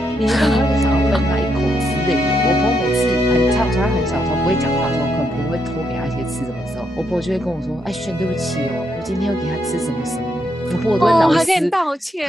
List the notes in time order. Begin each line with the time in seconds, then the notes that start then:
Already playing: E1 E2 B3 D#4 G#4 E5
0.19 C#2 C#3 A3 C#4 A4 E5
0.61 G#3
1.06 A3
1.50 C#2 C#3 A#3 F#4 D#5
1.95 G#3
2.40 A#3
2.83 B1 B2 B3 B4
3.47 G#4
3.66 A4
4.06 E1 E2 B3 E4 G#4 E5
4.49 C#4
4.90 D#4
5.31 B1 B2 G#3 B3 E4 E5
6.55 B1 B2 G#3 D#5
6.97 A3
7.41 B3
7.83 E1 E2 G#3 G#4 B4 E5
8.50 C#5
8.69 B4
8.90 A4
9.11 D#2 B3 F#4 G#4 B4
9.98 F#4
10.42 E1 E2 B3 G#4 B4